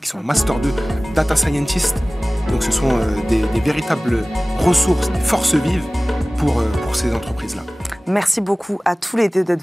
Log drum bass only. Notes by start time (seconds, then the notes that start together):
0.37 F#1
0.63 F#1
1.16 A1
1.69 F#1
1.96 F#1
2.23 A1
2.49 F#1
2.76 F#1
3.29 A1
4.35 F#1
4.61 B1
4.88 B1
5.41 C#2
5.94 B1
6.21 B1
6.47 C#2
6.74 B1
7.00 B1
7.54 C#2
8.60 B1